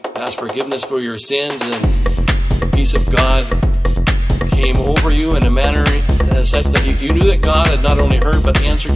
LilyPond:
<<
  \new Staff \with { instrumentName = "Analog synth bass" } { \clef bass \time 4/4 \key des \lydian \tempo 4 = 134 r1 | r8 f,,16 f,,16 r8 f,,16 f,,16 r8 f,,16 f,,16 r16 f,,16 r16 f,,16 | r8 f,,16 f,,16 r8 f,,16 f,,16 r8 f,,16 f,,16 r16 f,,16 r16 f,,16 | r8 des,16 des,16 r8 des,16 des,16 r8 des,16 des,16 r16 des,16 r16 des,16 |
r8 des,16 des,16 r8 des,16 des,16 r8 des,16 des,16 r16 des,16 r16 des,16 | }
  \new DrumStaff \with { instrumentName = "Drums" } \drummode { \time 4/4 <hh bd>16 <hh bd>16 <hho bd>16 <hh bd>16 <hh bd>16 <hho bd>16 <hho bd>16 <hh bd>16 r4 r16 sn16 sn16 sn16 | <cymc hh bd>16 hh16 <hho ss>16 hh16 <hc hh bd>16 hh16 <hho bd>16 <hh ss>16 <hh bd>16 hh16 <hho ss>16 hh16 <hc hh bd>16 hh16 hho16 <hh ss>16 | <hh bd>16 hh16 <hho ss>16 hh16 <hc hh bd>16 hh16 <hho bd>16 <hh ss>16 <hh bd>16 <hh ss>16 <hho bd>16 hh16 <hc hh bd>16 hh16 hho16 hho16 | <hh bd>16 hh16 <hho ss>16 hh16 <hc hh bd>16 hh16 <hho bd>16 <hh ss>16 <hh bd>16 hh16 <hho ss>16 hh16 <hc hh bd>16 hh16 hho16 <hh ss>16 |
<hh bd>16 hh16 <hho ss>16 hh16 <hc hh bd>16 hh16 <hho bd>16 <hh ss>16 <hh bd>16 <hh ss>16 <hho bd>16 hh16 <hc hh bd>16 hh16 hho16 hho16 | }
>>